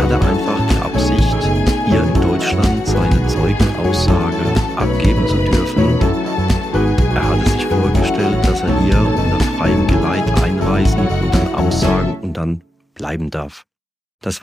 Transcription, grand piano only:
0.00 0.23 G#3 medium
0.00 0.23 D#4 medium
0.00 0.24 F#4 medium
0.00 0.23 B4 loud
0.22 0.92 F#3 medium
0.22 0.93 C#4 medium
0.22 0.93 E4 medium
0.22 0.29 G#4 medium
0.29 0.96 A4 medium
0.94 1.72 B2 medium
0.94 1.72 A3 medium
0.94 1.72 D#4 medium
0.94 1.73 C#5 loud
1.90 2.08 B2 loud
1.90 2.09 A3 medium
1.90 2.09 D#4 medium
1.90 2.09 C#5 loud
2.15 2.85 F#3 medium
2.15 2.86 C#4 medium
2.15 2.86 E4 medium
2.15 2.86 A4 loud
2.87 3.65 G#3 medium
2.87 3.65 D#4 medium
2.87 3.65 F#4 medium
2.87 2.94 A4 medium
2.95 3.68 B4 loud
3.83 4.02 G#3 medium
3.83 4.02 D#4 medium
3.83 4.02 F#4 medium
3.83 4.02 C#5 medium
4.07 4.78 F#3 medium
4.07 4.78 C#4 medium
4.07 4.79 E4 medium
4.07 4.79 A4 medium
4.80 5.58 B2 medium
4.80 5.58 A3 medium
4.80 5.58 D#4 medium
4.80 5.58 C#5 loud
5.76 5.95 B2 medium
5.76 5.95 A3 medium
5.76 5.95 D#4 medium
5.76 5.96 C#5 loud
6.01 6.72 F#3 medium
6.01 6.72 C#4 medium
6.01 6.72 E4 medium
6.01 6.72 A4 medium
6.74 7.51 G#3 loud
6.74 7.51 D#4 medium
6.74 7.51 F#4 medium
6.74 7.52 B4 loud
7.70 7.88 G#3 medium
7.70 7.88 D#4 medium
7.70 7.89 F#4 medium
7.70 7.89 B4 loud
7.94 8.65 F#3 medium
7.94 8.65 C#4 medium
7.94 8.65 E4 medium
7.94 8.01 G#4 medium
8.01 8.69 A4 medium
8.67 9.45 B2 medium
8.67 9.45 A3 medium
8.67 9.45 D#4 medium
8.67 9.46 C#5 medium
9.64 9.82 B2 medium
9.64 9.82 A3 medium
9.64 9.82 D#4 medium
9.64 9.82 C#5 loud
9.87 10.58 F#3 medium
9.87 10.59 C#4 medium
9.87 10.59 E4 medium
9.87 9.94 G#4 medium
9.94 10.60 A4 medium
10.60 11.38 F#3 medium
10.60 11.38 C#4 medium
10.60 11.38 E4 medium
10.60 11.39 A4 medium
11.34 11.56 E5 medium
11.58 11.76 F#3 medium
11.58 11.76 C#4 medium
11.58 11.76 E4 medium
11.58 11.76 A4 loud
11.58 11.80 C#5 medium
11.82 12.04 F#3 medium
11.82 12.04 C#4 medium
11.82 12.04 E4 medium
11.82 12.04 A4 medium

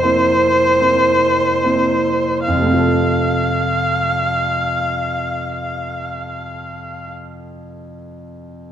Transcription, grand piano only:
0.00 2.48 F2 medium
0.00 0.03 A#3 soft
0.00 0.76 A#3 medium
0.00 0.03 C4 medium
0.00 0.76 C4 soft
0.00 0.04 E4 medium
0.00 0.76 E4 medium
0.80 1.59 A#3 soft
0.80 1.60 C4 soft
0.80 1.60 E4 soft
1.63 2.43 A#3 soft
1.63 2.43 C4 soft
1.63 2.43 E4 medium
2.48 7.16 F2 medium
2.54 7.22 C3 medium
2.61 7.29 A3 medium
2.67 7.35 C4 medium
2.73 7.41 F4 medium
2.79 7.47 A4 medium

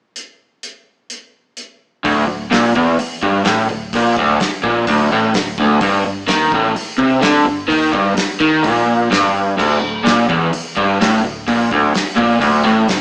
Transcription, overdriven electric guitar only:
2.04 2.26 D2 loud
2.27 2.47 D2 medium
2.50 2.74 A#2 loud
2.75 2.98 E2 loud
3.00 muted overdriven electric guitar stroke medium
3.22 3.44 G2 loud
3.44 3.68 A2 loud
3.70 3.89 D2 medium
3.95 4.17 A#2 loud
4.18 4.40 D2 loud
4.41 muted overdriven electric guitar stroke medium
4.63 4.86 A#2 loud
4.87 5.10 D2 loud
5.12 5.34 A2 loud
5.36 5.54 D2 medium
5.60 5.81 D2 loud
5.82 6.04 G2 loud
6.06 6.24 G2 medium
6.28 6.51 D#3 loud
6.54 6.75 A2 loud
6.76 muted overdriven electric guitar stroke medium
6.98 7.22 C3 loud
7.21 7.45 D3 loud
7.44 7.64 G2 medium
7.68 7.92 D#3 loud
7.92 8.14 G2 loud
8.16 muted overdriven electric guitar stroke medium
8.40 8.63 D#3 loud
8.63 9.10 A#2 loud
9.10 9.57 G2 loud
9.58 9.80 D2 loud
9.81 10.00 D2 medium
10.04 10.28 A#2 loud
10.29 10.52 E2 loud
10.53 muted overdriven electric guitar stroke medium
10.77 11.00 G2 loud
11.00 11.23 A2 loud
11.24 11.43 D2 medium
11.48 11.70 A#2 loud
11.72 11.94 D2 medium
11.95 muted overdriven electric guitar stroke medium
12.16 12.40 A#2 loud
12.41 12.64 D2 loud
12.66 12.88 A2 loud
12.90 13.01 D2 medium

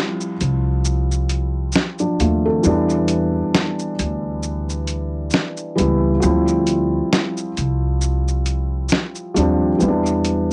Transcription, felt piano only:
0.00 0.32 F3 medium
0.00 0.32 G3 medium
0.00 0.33 C4 medium
0.00 0.34 E4 medium
2.00 2.19 F3 medium
2.00 2.18 D4 medium
2.20 2.44 A3 medium
2.20 2.44 F4 medium
2.45 2.88 C4 soft
2.45 2.88 A4 medium
2.63 3.90 E3 medium
2.63 3.91 G3 medium
2.63 3.91 B3 medium
2.63 3.92 D4 medium
5.76 6.10 E3 medium
5.76 6.10 G3 medium
5.76 6.11 B3 medium
5.76 6.11 E4 medium
6.20 7.48 F3 medium
6.20 7.48 G3 medium
6.20 7.49 C4 medium
6.20 7.50 E4 medium
9.34 9.68 F3 medium
9.34 9.69 G3 medium
9.34 9.69 C4 medium
9.34 9.70 D4 medium
9.78 10.52 E3 medium
9.78 10.52 G3 medium
9.78 10.52 B3 medium
9.78 9.88 C4 medium
9.88 10.52 D4 medium

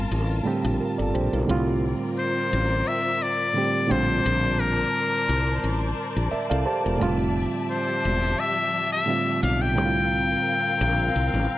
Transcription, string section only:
0.00 1.45 F4 medium
0.00 1.45 A#4 medium
0.00 1.44 A5 medium
1.48 3.87 C4 medium
1.48 3.87 F4 medium
1.48 3.87 A#4 medium
1.48 9.72 D5 medium
3.90 6.97 A#4 medium
3.90 6.97 C5 medium
3.90 9.72 A5 medium
7.00 9.73 F3 medium
7.00 9.73 G4 medium
7.00 9.73 E5 medium
9.75 11.58 C4 medium
9.75 11.58 A#4 medium
9.75 11.58 F5 medium

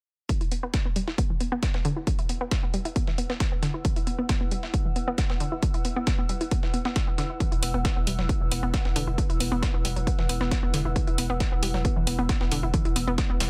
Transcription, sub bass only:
7.52 7.62 E1 medium
7.63 7.74 E1 loud
7.74 7.85 E1 medium
7.96 8.07 E1 medium
8.07 8.18 E1 loud
8.19 8.29 E1 medium
8.41 8.51 E1 medium
8.52 8.63 E1 medium
8.63 8.74 E1 medium
8.85 8.95 E1 medium
8.96 9.07 E1 loud
9.08 9.18 E1 medium
9.30 9.40 E1 medium
9.41 9.52 E1 loud
9.52 9.62 E1 medium
9.74 9.84 E1 medium
9.85 9.96 E1 loud
9.97 10.07 E1 medium
10.19 10.29 E1 medium
10.29 10.40 E1 loud
10.41 10.51 E1 medium
10.63 10.73 E1 medium
10.74 10.85 E1 loud
10.85 10.96 E1 medium
11.08 11.18 E1 medium
11.18 11.29 E1 loud
11.30 11.40 E1 medium
11.52 11.62 E1 medium
11.63 11.74 E1 loud
11.74 11.85 E1 medium
11.96 12.07 E1 medium
12.07 12.18 E1 loud
12.19 12.29 E1 medium
12.41 12.51 E1 medium
12.52 12.63 E1 loud
12.63 12.74 E1 medium
12.85 12.95 E1 medium
12.96 13.07 E1 loud
13.08 13.18 E1 medium
13.30 13.40 E1 medium
13.40 13.49 E1 loud

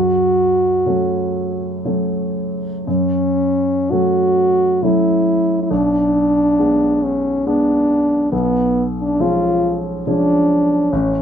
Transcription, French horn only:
0.00 1.86 F#4 medium
2.87 3.92 C#4 medium
3.91 4.85 F#4 medium
4.83 5.62 E4 medium
5.63 5.73 E4 soft
5.71 7.05 D4 medium
7.03 7.48 C#4 medium
7.46 8.31 D4 medium
8.32 8.85 B3 medium
9.02 9.23 D4 medium
9.21 9.80 F4 medium
10.08 10.94 D4 medium
10.92 11.21 C#4 medium

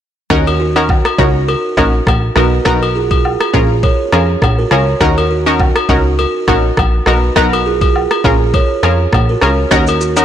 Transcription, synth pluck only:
0.30 0.72 C#4 loud
0.30 0.72 D#4 medium
0.30 0.72 F#4 medium
0.30 0.72 A#4 loud
0.76 0.97 C#4 medium
0.76 0.97 D#4 medium
0.76 0.97 F#4 medium
0.76 0.97 A#4 medium
1.18 1.41 C#4 medium
1.18 1.41 D#4 medium
1.18 1.41 F#4 medium
1.18 1.42 A#4 medium
1.77 2.00 C#4 medium
1.77 2.00 D#4 medium
1.77 2.00 F#4 medium
1.77 2.00 A#4 medium
2.36 2.63 B3 medium
2.36 2.63 D#4 medium
2.36 2.64 F#4 medium
2.36 2.64 A#4 medium
2.65 3.20 B3 medium
2.65 3.20 D#4 medium
2.65 3.20 F#4 medium
2.65 3.20 A#4 loud
3.53 3.76 C#4 medium
3.53 3.76 F4 medium
3.53 3.77 G#4 medium
3.53 3.77 A#4 medium
4.13 4.35 C#4 medium
4.13 4.35 F4 medium
4.13 4.36 G#4 medium
4.13 4.36 A#4 medium
4.71 4.94 C#4 medium
4.71 4.94 F4 medium
4.71 4.94 G#4 medium
4.71 4.94 A#4 medium
5.01 5.42 C#4 medium
5.01 5.42 D#4 medium
5.01 5.43 F#4 medium
5.01 5.43 A#4 loud
5.46 5.68 C#4 medium
5.46 5.68 D#4 medium
5.46 5.68 F#4 medium
5.46 5.68 A#4 medium
5.89 6.12 C#4 medium
5.89 6.12 D#4 medium
5.89 6.12 F#4 medium
5.89 6.12 A#4 medium
6.48 6.71 C#4 medium
6.48 6.71 D#4 medium
6.48 6.71 F#4 medium
6.48 6.71 A#4 medium
7.07 7.34 B3 medium
7.07 7.34 D#4 medium
7.07 7.34 F#4 medium
7.07 7.34 A#4 medium
7.36 7.91 B3 loud
7.36 7.91 D#4 medium
7.36 7.91 F#4 medium
7.36 7.91 A#4 loud
8.24 8.47 C#4 medium
8.24 8.47 F4 medium
8.24 8.47 G#4 medium
8.24 8.47 A#4 medium
8.83 9.06 C#4 medium
8.83 9.06 F4 medium
8.83 9.06 G#4 medium
8.83 9.06 A#4 medium
9.42 9.65 C#4 medium
9.42 9.65 F4 medium
9.42 9.65 G#4 medium
9.42 9.65 A#4 medium
9.71 10.13 C#4 medium
9.71 10.13 D#4 medium
9.71 10.13 F#4 medium
9.71 10.13 A#4 loud
10.17 10.24 C#4 medium
10.17 10.24 D#4 medium
10.17 10.24 F#4 medium
10.17 10.24 A#4 medium

